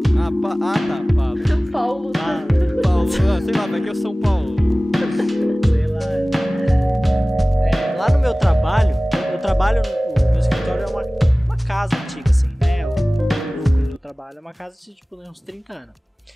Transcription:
0.05 1.07 G#3 medium
0.05 1.08 C4 medium
0.05 0.14 D4 medium
0.05 1.08 F4 medium
0.05 kick loud
0.05 closed hi-hat medium
0.13 1.11 D#4 medium
0.74 snare loud
0.74 closed hi-hat medium
1.09 kick medium
1.45 kick medium
1.45 closed hi-hat medium
2.14 snare medium
2.14 closed hi-hat medium
2.38 2.49 C4 soft
2.38 2.49 G#4 medium
2.50 2.72 D#4 medium
2.50 2.72 C5 medium
2.50 kick medium
2.74 3.07 A#4 medium
2.83 3.86 G#3 medium
2.83 3.86 B3 medium
2.83 3.87 D#4 medium
2.83 3.87 F#4 medium
2.83 kick medium
2.83 closed hi-hat medium
3.19 kick medium
3.53 snare loud
3.53 closed hi-hat medium
4.24 kick medium
4.24 closed hi-hat medium
4.57 5.13 G#3 medium
4.57 5.14 B3 medium
4.57 5.14 D#4 medium
4.57 5.15 F4 medium
4.57 kick medium
4.94 snare loud
4.94 closed hi-hat medium
5.28 5.57 G#3 medium
5.28 5.57 B3 medium
5.28 5.58 D#4 medium
5.28 5.58 G#4 medium
5.28 5.66 B4 medium
5.28 closed hi-hat medium
5.63 6.30 G#1 medium
5.63 8.40 F#3 medium
5.63 8.40 G#3 medium
5.63 8.40 C#4 medium
5.63 6.00 A#4 medium
5.63 kick loud
5.63 closed hi-hat medium
6.00 6.71 C#5 medium
6.00 shaker soft
6.32 snare loud
6.32 closed hi-hat medium
6.68 7.34 A#1 medium
6.68 7.01 F#5 medium
6.68 kick medium
6.68 shaker soft
7.04 7.73 D#5 medium
7.04 kick medium
7.04 closed hi-hat medium
7.39 7.70 F#1 medium
7.39 shaker soft
7.73 8.39 D#5 medium
7.73 snare loud
7.73 closed hi-hat medium
8.08 kick loud
8.08 shaker soft
8.42 9.09 G#1 medium
8.42 9.15 D#5 medium
8.42 kick loud
8.42 closed hi-hat medium
8.77 kick medium
8.77 shaker soft
9.11 9.85 C#5 medium
9.11 snare loud
9.11 closed hi-hat medium
9.47 9.79 F#1 medium
9.47 shaker soft
9.83 10.50 C5 medium
9.83 closed hi-hat medium
10.16 10.49 A#1 medium
10.16 kick medium
10.16 shaker soft
10.49 10.87 G#1 medium
10.49 10.53 A4 medium
10.49 snare loud
10.49 closed hi-hat medium
10.53 11.06 A#4 medium
10.86 11.19 F1 medium
10.86 shaker soft
11.21 11.87 A#1 medium
11.21 kick loud
11.21 closed hi-hat medium
11.59 shaker soft
11.91 snare loud
11.91 closed hi-hat medium
12.26 12.92 C2 medium
12.26 kick medium
12.26 shaker soft
12.61 12.83 G#4 medium
12.61 12.83 F5 medium
12.61 kick medium
12.61 closed hi-hat medium
12.84 12.96 G4 medium
12.84 12.95 D#5 medium
12.96 13.28 G#1 loud
12.96 13.18 F4 medium
12.96 13.18 D5 medium
12.96 shaker soft
13.19 13.31 D#4 medium
13.19 13.30 C5 medium
13.30 13.54 D4 medium
13.30 13.53 A#4 medium
13.30 snare medium
13.30 closed hi-hat medium
13.54 13.96 C4 medium
13.54 13.96 G#4 medium
13.65 kick loud
13.65 shaker soft

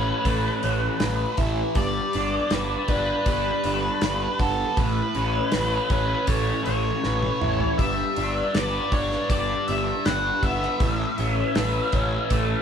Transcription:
0.00 0.11 A1 medium
0.00 0.64 A2 medium
0.00 0.62 C#4 medium
0.00 1.00 B4 medium
0.00 1.36 B4 medium
0.25 0.48 A1 medium
0.25 1.76 A3 medium
0.25 kick medium
0.25 open hi-hat medium
0.63 0.87 A1 medium
0.63 1.76 C#4 medium
0.63 open hi-hat medium
1.00 1.24 A1 medium
1.00 2.51 B4 medium
1.00 snare medium
1.00 open hi-hat medium
1.37 1.61 A1 medium
1.37 1.76 E4 medium
1.37 kick medium
1.37 open hi-hat soft
1.75 1.99 G1 medium
1.75 3.26 G3 medium
1.75 2.89 D5 medium
1.75 kick medium
1.75 open hi-hat medium
2.13 2.38 G1 medium
2.13 2.88 D4 medium
2.13 open hi-hat soft
2.51 2.75 G1 medium
2.51 4.01 B4 medium
2.51 snare loud
2.51 open hi-hat medium
2.88 3.12 G1 medium
2.88 3.63 D4 medium
2.88 3.27 B4 medium
2.88 kick medium
2.88 open hi-hat soft
3.26 3.50 G1 medium
3.26 4.78 G3 medium
3.26 4.44 B4 medium
3.26 kick medium
3.26 open hi-hat medium
3.64 3.88 G1 medium
3.64 4.78 D4 medium
3.64 open hi-hat soft
4.01 4.26 G1 medium
4.01 4.80 B4 medium
4.01 snare loud
4.01 open hi-hat medium
4.39 4.63 G1 medium
4.39 4.80 B3 medium
4.39 4.79 A4 medium
4.39 kick medium
4.39 open hi-hat soft
4.77 5.01 A1 medium
4.77 6.66 A2 medium
4.77 5.90 B4 medium
4.77 kick medium
4.77 open hi-hat soft
5.15 5.39 A1 medium
5.15 5.89 C#4 medium
5.15 open hi-hat soft
5.52 5.77 A1 medium
5.52 7.03 B4 medium
5.52 snare loud
5.52 open hi-hat medium
5.90 6.13 A1 medium
5.90 6.65 C#4 medium
5.90 6.28 B4 medium
5.90 kick medium
5.90 open hi-hat soft
6.27 6.51 A1 medium
6.27 7.79 A3 medium
6.27 6.63 C#5 medium
6.27 kick medium
6.27 open hi-hat medium
6.64 6.90 A1 medium
6.64 7.79 C#4 medium
6.64 7.74 C#5 medium
6.64 open hi-hat soft
7.03 7.28 A1 medium
7.03 8.55 B4 medium
7.03 snare soft
7.23 high tom soft
7.42 7.66 A1 medium
7.42 7.79 E4 medium
7.42 mid tom medium
7.60 floor tom medium
7.78 8.02 G1 medium
7.78 9.30 G3 medium
7.78 8.54 E5 medium
7.78 kick medium
7.78 open hi-hat medium
8.16 8.41 G1 medium
8.16 8.92 D4 medium
8.16 open hi-hat soft
8.54 8.78 G1 medium
8.54 10.06 B4 medium
8.54 8.92 D5 medium
8.54 snare loud
8.54 open hi-hat medium
8.92 9.15 G1 medium
8.92 9.69 D4 medium
8.92 9.30 C#5 medium
8.92 kick medium
8.92 open hi-hat soft
9.12 snare soft
9.30 9.53 G1 medium
9.30 10.82 G3 medium
9.30 9.65 D5 medium
9.30 kick medium
9.30 open hi-hat medium
9.68 9.92 G1 medium
9.68 10.82 D4 medium
9.68 10.07 E5 medium
9.68 open hi-hat soft
10.06 10.29 G1 medium
10.06 10.85 B4 medium
10.06 10.41 F#5 loud
10.06 snare loud
10.06 open hi-hat medium
10.43 10.66 G1 medium
10.43 10.85 B3 medium
10.43 12.62 E5 medium
10.43 kick medium
10.43 open hi-hat soft
10.62 snare soft
10.80 11.04 A1 medium
10.80 12.62 A2 medium
10.80 kick loud
10.80 open hi-hat medium
11.18 11.42 A1 medium
11.18 11.92 C#4 medium
11.18 open hi-hat soft
11.55 11.79 A1 medium
11.55 12.62 B4 medium
11.55 snare loud
11.55 open hi-hat medium
11.92 12.17 A1 medium
11.92 12.62 C#4 medium
11.92 kick medium
11.92 open hi-hat soft
12.30 12.54 A1 medium
12.30 12.62 A3 medium
12.30 kick medium
12.30 open hi-hat medium

